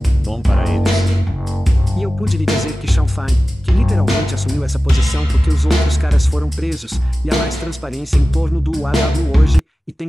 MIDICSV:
0, 0, Header, 1, 3, 480
1, 0, Start_track
1, 0, Tempo, 807537
1, 988, Time_signature, 4, 2, 24, 8
1, 5701, End_track
2, 0, Start_track
2, 0, Title_t, "Upright bass"
2, 0, Program_c, 0, 32
2, 0, Note_on_c, 0, 30, 93
2, 245, Note_off_c, 0, 30, 0
2, 268, Note_on_c, 0, 30, 97
2, 724, Note_off_c, 0, 30, 0
2, 753, Note_on_c, 0, 30, 89
2, 972, Note_off_c, 0, 30, 0
2, 990, Note_on_c, 0, 31, 98
2, 1326, Note_off_c, 0, 31, 0
2, 1347, Note_on_c, 0, 31, 83
2, 1684, Note_off_c, 0, 31, 0
2, 1711, Note_on_c, 0, 31, 95
2, 2166, Note_off_c, 0, 31, 0
2, 2191, Note_on_c, 0, 31, 90
2, 2411, Note_off_c, 0, 31, 0
2, 2429, Note_on_c, 0, 31, 79
2, 2650, Note_off_c, 0, 31, 0
2, 2671, Note_on_c, 0, 37, 94
2, 2891, Note_off_c, 0, 37, 0
2, 2912, Note_on_c, 0, 38, 103
2, 3607, Note_off_c, 0, 38, 0
2, 3633, Note_on_c, 0, 38, 85
2, 3968, Note_off_c, 0, 38, 0
2, 4112, Note_on_c, 0, 35, 86
2, 4808, Note_off_c, 0, 35, 0
2, 4834, Note_on_c, 0, 37, 87
2, 5169, Note_off_c, 0, 37, 0
2, 5188, Note_on_c, 0, 37, 86
2, 5526, Note_off_c, 0, 37, 0
2, 5554, Note_on_c, 0, 37, 105
2, 5701, Note_off_c, 0, 37, 0
2, 5701, End_track
3, 0, Start_track
3, 0, Title_t, "Drums"
3, 27, Note_on_c, 9, 82, 76
3, 28, Note_on_c, 9, 36, 82
3, 86, Note_off_c, 9, 82, 0
3, 87, Note_off_c, 9, 36, 0
3, 143, Note_on_c, 9, 82, 50
3, 203, Note_off_c, 9, 82, 0
3, 264, Note_on_c, 9, 82, 44
3, 268, Note_on_c, 9, 36, 85
3, 323, Note_off_c, 9, 82, 0
3, 328, Note_off_c, 9, 36, 0
3, 393, Note_on_c, 9, 82, 47
3, 452, Note_off_c, 9, 82, 0
3, 508, Note_on_c, 9, 82, 67
3, 511, Note_on_c, 9, 38, 102
3, 568, Note_off_c, 9, 82, 0
3, 571, Note_off_c, 9, 38, 0
3, 630, Note_on_c, 9, 38, 32
3, 632, Note_on_c, 9, 82, 44
3, 690, Note_off_c, 9, 38, 0
3, 692, Note_off_c, 9, 82, 0
3, 873, Note_on_c, 9, 82, 49
3, 932, Note_off_c, 9, 82, 0
3, 988, Note_on_c, 9, 82, 76
3, 990, Note_on_c, 9, 36, 102
3, 1048, Note_off_c, 9, 82, 0
3, 1049, Note_off_c, 9, 36, 0
3, 1110, Note_on_c, 9, 82, 54
3, 1169, Note_off_c, 9, 82, 0
3, 1352, Note_on_c, 9, 82, 50
3, 1411, Note_off_c, 9, 82, 0
3, 1473, Note_on_c, 9, 38, 112
3, 1475, Note_on_c, 9, 82, 78
3, 1533, Note_off_c, 9, 38, 0
3, 1535, Note_off_c, 9, 82, 0
3, 1593, Note_on_c, 9, 82, 55
3, 1652, Note_off_c, 9, 82, 0
3, 1712, Note_on_c, 9, 36, 89
3, 1717, Note_on_c, 9, 82, 53
3, 1772, Note_off_c, 9, 36, 0
3, 1777, Note_off_c, 9, 82, 0
3, 1830, Note_on_c, 9, 82, 52
3, 1889, Note_off_c, 9, 82, 0
3, 1951, Note_on_c, 9, 36, 83
3, 1952, Note_on_c, 9, 82, 82
3, 2011, Note_off_c, 9, 36, 0
3, 2011, Note_off_c, 9, 82, 0
3, 2068, Note_on_c, 9, 82, 55
3, 2127, Note_off_c, 9, 82, 0
3, 2190, Note_on_c, 9, 36, 97
3, 2249, Note_off_c, 9, 36, 0
3, 2311, Note_on_c, 9, 82, 44
3, 2371, Note_off_c, 9, 82, 0
3, 2423, Note_on_c, 9, 82, 66
3, 2426, Note_on_c, 9, 38, 98
3, 2482, Note_off_c, 9, 82, 0
3, 2485, Note_off_c, 9, 38, 0
3, 2548, Note_on_c, 9, 82, 48
3, 2608, Note_off_c, 9, 82, 0
3, 2667, Note_on_c, 9, 82, 56
3, 2726, Note_off_c, 9, 82, 0
3, 2791, Note_on_c, 9, 82, 53
3, 2851, Note_off_c, 9, 82, 0
3, 2908, Note_on_c, 9, 49, 93
3, 2911, Note_on_c, 9, 36, 113
3, 2967, Note_off_c, 9, 49, 0
3, 2970, Note_off_c, 9, 36, 0
3, 3031, Note_on_c, 9, 82, 51
3, 3090, Note_off_c, 9, 82, 0
3, 3148, Note_on_c, 9, 82, 58
3, 3151, Note_on_c, 9, 36, 78
3, 3207, Note_off_c, 9, 82, 0
3, 3211, Note_off_c, 9, 36, 0
3, 3271, Note_on_c, 9, 82, 51
3, 3330, Note_off_c, 9, 82, 0
3, 3392, Note_on_c, 9, 38, 110
3, 3394, Note_on_c, 9, 82, 74
3, 3451, Note_off_c, 9, 38, 0
3, 3453, Note_off_c, 9, 82, 0
3, 3514, Note_on_c, 9, 82, 54
3, 3574, Note_off_c, 9, 82, 0
3, 3633, Note_on_c, 9, 36, 91
3, 3637, Note_on_c, 9, 82, 54
3, 3692, Note_off_c, 9, 36, 0
3, 3696, Note_off_c, 9, 82, 0
3, 3755, Note_on_c, 9, 82, 51
3, 3815, Note_off_c, 9, 82, 0
3, 3875, Note_on_c, 9, 82, 80
3, 3934, Note_off_c, 9, 82, 0
3, 3994, Note_on_c, 9, 82, 56
3, 4053, Note_off_c, 9, 82, 0
3, 4114, Note_on_c, 9, 82, 44
3, 4173, Note_off_c, 9, 82, 0
3, 4237, Note_on_c, 9, 82, 44
3, 4297, Note_off_c, 9, 82, 0
3, 4346, Note_on_c, 9, 82, 62
3, 4349, Note_on_c, 9, 38, 108
3, 4406, Note_off_c, 9, 82, 0
3, 4409, Note_off_c, 9, 38, 0
3, 4474, Note_on_c, 9, 38, 31
3, 4476, Note_on_c, 9, 82, 46
3, 4534, Note_off_c, 9, 38, 0
3, 4536, Note_off_c, 9, 82, 0
3, 4590, Note_on_c, 9, 82, 58
3, 4649, Note_off_c, 9, 82, 0
3, 4714, Note_on_c, 9, 82, 52
3, 4773, Note_off_c, 9, 82, 0
3, 4833, Note_on_c, 9, 36, 111
3, 4833, Note_on_c, 9, 82, 78
3, 4892, Note_off_c, 9, 36, 0
3, 4892, Note_off_c, 9, 82, 0
3, 4953, Note_on_c, 9, 82, 52
3, 5013, Note_off_c, 9, 82, 0
3, 5193, Note_on_c, 9, 82, 53
3, 5253, Note_off_c, 9, 82, 0
3, 5313, Note_on_c, 9, 38, 113
3, 5316, Note_on_c, 9, 82, 72
3, 5373, Note_off_c, 9, 38, 0
3, 5375, Note_off_c, 9, 82, 0
3, 5437, Note_on_c, 9, 82, 59
3, 5496, Note_off_c, 9, 82, 0
3, 5554, Note_on_c, 9, 36, 97
3, 5613, Note_off_c, 9, 36, 0
3, 5673, Note_on_c, 9, 36, 78
3, 5673, Note_on_c, 9, 82, 56
3, 5701, Note_off_c, 9, 36, 0
3, 5701, Note_off_c, 9, 82, 0
3, 5701, End_track
0, 0, End_of_file